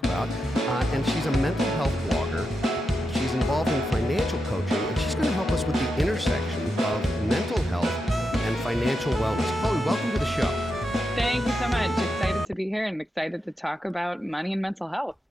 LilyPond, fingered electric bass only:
\new Staff \with { instrumentName = "Fingered electric bass" } { \clef bass \time 4/4 \key a \major \tempo 4 = 116 a,,8. cis,16 r8 a,,4 a,,4 f,,8 | e,,8. gis,,16 r8 e,,4 e,,4 e,8 | dis,8. fis,16 r8 dis,4 dis,4 f,8 | e,8. gis,16 r8 e,4 e,4 bes,,8 |
a,,8. cis,16 r8 cis,8 e,8 a,4 f,,8 | e,,8. gis,,16 gis,,8. b,,16 b,,8 e,4 e,8 | }